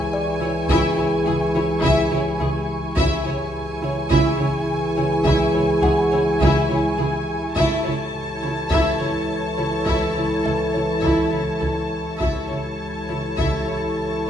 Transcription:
Already playing: synth drone C#2, french horn section E3 G#4, ambient pad E4 G#5 C#6, violin section G#5
0.13 music box D5
0.40 cello section C#3, viola section E4, violin section C#5
0.69 double bass section C#2, cello section C#3, viola section E4, violin section E5, taiko
0.97 cello section C#3, viola section E4, violin section C#5
1.26 double bass section C#2, cello section C#3, viola section E4, violin section G#4
1.54 cello section C#3, viola section E4, violin section C#5
1.82 double bass section C#2, cello section C#3, viola section E4, violin section E5, taiko
2.10 cello section C#3, viola section E4, violin section C#5
2.39 double bass section C#2, cello section C#3, viola section E4, violin section G#4
2.96 synth drone C#2, double bass section C#2, cello section C#3, french horn section E3 G#4, viola section E4, ambient pad E4 G#5 C#6, violin section E5 G#5, taiko
3.25 cello section C#3, viola section E4, violin section C#5
3.82 cello section C#3, viola section E4, violin section C#5
4.11 double bass section C#2, cello section C#3, viola section E4, violin section E5, taiko
4.39 cello section C#3, viola section E4, violin section C#5
4.96 cello section C#3, viola section E4, violin section C#5
5.24 double bass section C#2, cello section C#3, viola section E4, violin section E5, taiko
5.54 cello section C#3, viola section E4, violin section C#5
5.82 double bass section C#2, cello section C#3, viola section E4, music box F#4 F#5, violin section G#4
6.11 cello section C#3, viola section E4, violin section C#5
6.40 double bass section C#2, cello section C#3, viola section E4, violin section E5, taiko
6.69 cello section C#3, viola section E4, violin section C#5
6.98 double bass section C#2, cello section C#3, viola section E4, violin section G#4
7.56 double bass section C#2, synth drone C#2, cello section C#3, french horn section E3 A4, viola section E4, ambient pad E4 C#5 A5, violin section E5 A5, taiko
7.85 cello section C#3, viola section E4, violin section C#5
8.43 cello section C#3, viola section E4, violin section C#5
8.71 double bass section C#2, cello section C#3, viola section E4, violin section E5, taiko
9.00 cello section C#3, viola section E4, violin section C#5
9.57 cello section C#3, viola section E4, violin section C#5
9.86 double bass section C#2, cello section C#3, viola section E4, violin section E5, taiko
10.15 cello section C#3, viola section E4, violin section C#5
10.43 double bass section C#2, cello section C#3, music box E4 E5, viola section E4, violin section A4
10.73 cello section C#3, viola section E4, violin section C#5
11.01 double bass section C#2, cello section C#3, viola section E4, violin section E5, taiko
11.31 cello section C#3, viola section E4, violin section C#5
11.59 double bass section C#2, cello section C#3, viola section E4, violin section A4
12.19 synth drone C#2, double bass section C#2, cello section C#3, french horn section E3 A4, viola section E4, ambient pad E4 C#5 A5, violin section E5 A5, taiko
12.49 cello section C#3, viola section E4, violin section C#5
13.08 cello section C#3, viola section E4, violin section C#5
13.37 double bass section C#2, cello section C#3, viola section E4, violin section E5, taiko
13.67 cello section C#3, viola section E4, violin section C#5
14.26 violin section C#5

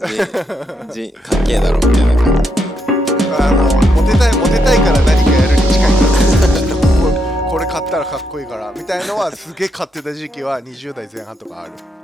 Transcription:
1.32 wobble bass D#1, analog synth pad G3 D#4 F#4 C#5, ambient pad C#5, snare, closed hi-hat, riser
1.51 wobble bass D#1
1.82 wobble bass A#1, clean electric guitar C#4 F#4 G4 A#4, closed hi-hat
1.87 ambient pad A#5
1.93 ambient pad F#5, snare, closed hi-hat
2.26 wobble bass D#1, clean electric guitar C#4 F#4 G4 A#4
2.45 closed hi-hat
2.57 snare, closed hi-hat
2.88 clean electric guitar C#4 F#4 G4 C#5
3.07 clean electric guitar C#4 F#4 G4 A#4, closed hi-hat
3.20 snare, closed hi-hat
3.39 wobble bass G1
3.51 clean electric guitar C#4 F#4 G4 A#4
3.70 wobble bass G1, closed hi-hat
3.82 kick, snare, closed hi-hat
4.13 kick, snare
4.32 clean electric guitar C#4 F#4 G4 A#4, closed hi-hat
4.45 wobble bass D#1, snare, closed hi-hat
4.76 clean electric guitar C#4 F#4 G4 A#4, snare
4.95 kick, closed hi-hat
5.07 wobble bass A#1, snare, closed hi-hat
5.27 wobble bass C#2, clean electric guitar C#4 F#4 G4 A#4, snare
5.39 kick, snare
5.57 wobble bass G1, snare, closed hi-hat
5.70 wobble bass G1, snare, closed hi-hat
5.89 snare
6.01 clean electric guitar C#4 F#4 G4 A#4, snare
6.20 snare, closed hi-hat
6.32 wobble bass D#1, analog synth pad G3 D#4 F#4 C#5, clean electric guitar C#4 F#4 G4 A#4, ambient pad C#5, kick, snare, impact
6.45 ambient pad F#5
6.55 ambient pad A#5
6.82 wobble bass D#1, clean electric guitar C#4 F#4 G4 A#4, kick, crash

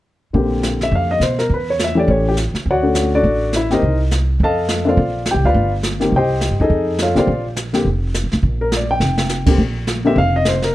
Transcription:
0.33 upright bass A#1, grand piano D3 A#3 C4 G4, brush sweep, kick
0.63 snare, hi-hat pedal
0.81 grand piano E5, snare
0.92 upright bass F2, grand piano F5, brush sweep, kick
1.11 grand piano D#5
1.20 upright bass B2, grand piano C5, snare, hi-hat pedal
1.39 grand piano A#4, snare
1.50 upright bass E2, brush sweep, kick
1.54 grand piano B4
1.70 grand piano C#5
1.79 snare, hi-hat pedal
1.84 grand piano E5
1.95 grand piano E3 A3 C#4 G4
1.99 grand piano D5
2.08 upright bass A1, grand piano C#5, brush sweep, kick
2.29 grand piano G4
2.37 snare, hi-hat pedal
2.54 muted upright bass stroke, snare
2.66 upright bass D2, brush sweep, kick
2.71 grand piano F#4 C#5 D5 F#5
2.83 grand piano D3 A3 C#4 F#4
2.95 snare, hi-hat pedal
3.15 grand piano D4 F#4 A4 D5
3.24 upright bass A1, brush sweep, kick
3.53 grand piano E5, snare, hi-hat pedal
3.57 grand piano E4
3.70 grand piano D#3 A#3 C4 D#4 G4 C5 D#5, snare
3.74 grand piano A#4
3.82 upright bass C2, brush sweep, kick
4.11 snare, hi-hat pedal
4.40 upright bass F2, grand piano A4 D#5, brush sweep, kick
4.44 grand piano F5 A5
4.68 snare, hi-hat pedal
4.85 grand piano D3 A#3 C4 A4 D5 F5
4.89 grand piano F4 C5
4.97 upright bass A#1, brush sweep, kick
5.26 snare, hi-hat pedal
5.31 upright bass C2, grand piano G4 G5
5.44 upright bass D2, grand piano F4 B4 D5 F5
5.54 upright bass G1, brush sweep, kick
5.83 snare, hi-hat pedal
6.00 grand piano D#3 A#3 C4 G4, snare
6.12 upright bass C2, brush sweep, kick
6.16 grand piano G4 C5 D#5 G5
6.41 snare, hi-hat pedal
6.51 upright bass G2
6.60 upright bass D#2, grand piano D#4 G#4 A4 D#5
6.70 upright bass F2, brush sweep, kick
6.98 grand piano F5, snare, hi-hat pedal
7.02 grand piano F4 A4 C#5
7.15 upright bass B1, grand piano D3 A#3 C4 F4 G4 C5 D5 F5, snare
7.27 upright bass A#1, brush sweep, kick
7.56 snare, hi-hat pedal
7.73 grand piano D3 A#3 C4 G4, snare
7.85 upright bass F1, brush sweep, kick
8.14 snare, hi-hat pedal
8.24 upright bass A#1
8.32 upright bass B1, snare
8.43 upright bass A#1, brush sweep, kick
8.61 grand piano A#4
8.72 snare, hi-hat pedal
8.76 grand piano D5
8.91 grand piano G5
9.00 upright bass F1, snare
9.18 snare
9.29 snare, hi-hat pedal
9.46 grand piano D3 A#3 C4 G4, kick, crash
9.58 upright bass A#1, brush sweep, kick
9.87 snare, hi-hat pedal
10.04 grand piano D3 A#3 C4 G4 E5
10.16 upright bass F1, grand piano F5, brush sweep, kick
10.36 grand piano D#5
10.45 grand piano C5, snare, hi-hat pedal
10.62 grand piano A#4, snare

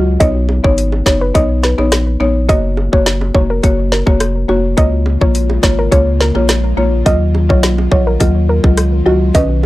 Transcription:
Already playing: sub bass C#2, marimba F#3 F4 D#5, downlifter
0.20 sub bass B1, marimba B3 D#4 C#5, synth pluck D#5, kick, closed hi-hat, high bongo
0.49 high bongo
0.64 sub bass G#1, marimba B3 D#4 C#5, synth pluck C#5, kick
0.78 closed hi-hat
0.92 high bongo
1.06 sub bass F#1, marimba B3 D#4 C#5, synth pluck C#5, kick, snare, high bongo
1.21 synth pluck B4
1.34 sub bass B1, marimba B3 D#4 C#5, synth pluck D#5, kick, closed hi-hat, high bongo
1.63 synth pluck B4, snare
1.78 sub bass A#1, marimba B3 D#4 C#5, high bongo
1.92 cross-stick, snare, closed hi-hat
2.20 sub bass A#1, marimba B3 D#4 C#5, low bongo
2.49 sub bass F#1, marimba A#3 F#4 C#5, synth pluck D#5, kick, closed hi-hat, high bongo
2.77 high bongo
2.93 sub bass F#1, marimba A#3 F#4 C#5, synth pluck C#5, kick
3.06 snare, closed hi-hat
3.21 high bongo
3.34 sub bass F1, marimba A#3 F#4 C#5, synth pluck C#5, kick, high bongo, low bongo
3.50 synth pluck A#4
3.63 sub bass F#1, marimba A#3 F#4 C#5, kick, closed hi-hat, high bongo
3.92 synth pluck A#4, snare
4.07 sub bass F1, marimba A#3 F#4 C#5, kick, high bongo
4.20 cross-stick, closed hi-hat
4.48 sub bass F1, marimba A#3 F#4 C#5, synth pluck F#4, low bongo
4.77 sub bass C#2, analog synth pad C#3 G#3 A#3 F4, marimba A#3 F4 C#5, synth pluck D#5, kick, closed hi-hat, high bongo
5.06 high bongo
5.21 sub bass A#1, marimba A#3 F4 C#5, synth pluck C#5, kick
5.35 closed hi-hat
5.50 high bongo
5.63 sub bass G#1, marimba A#3 F4 C#5, synth pluck C#5, kick, snare, high bongo
5.79 synth pluck A#4
5.92 sub bass C#2, marimba A#3 F4 C#5, synth pluck C#5, kick, closed hi-hat, high bongo
6.21 synth pluck A#4, snare
6.35 sub bass A#1, marimba A#3 F4 C#5, high bongo
6.49 cross-stick, snare, closed hi-hat
6.77 sub bass A#1, marimba A#3 F4 C#5, low bongo
7.06 sub bass D#2, analog synth pad D#3 F#3, marimba F#3 F4 D#5, synth pluck D#5, kick, closed hi-hat, high bongo
7.35 high bongo
7.49 sub bass B1, marimba F#3 F4 D#5, synth pluck C#5, kick
7.63 snare, closed hi-hat
7.78 high bongo
7.91 sub bass A#1, marimba F#3 F4 D#5, synth pluck C#5, kick, high bongo
8.07 synth pluck A#4
8.20 sub bass D#2, marimba F#3 F4 D#5, kick, closed hi-hat, high bongo
8.49 synth pluck A#4
8.64 sub bass C#2, marimba F#3 F4 D#5, kick, high bongo
8.77 cross-stick, closed hi-hat
9.06 sub bass C#2, marimba F#3 F4 D#5, synth pluck F#4, low bongo
9.34 sub bass B1, marimba D#3 C#4 B4, analog synth pad B3 C#4 F#4, synth pluck D#5, kick, closed hi-hat, high bongo

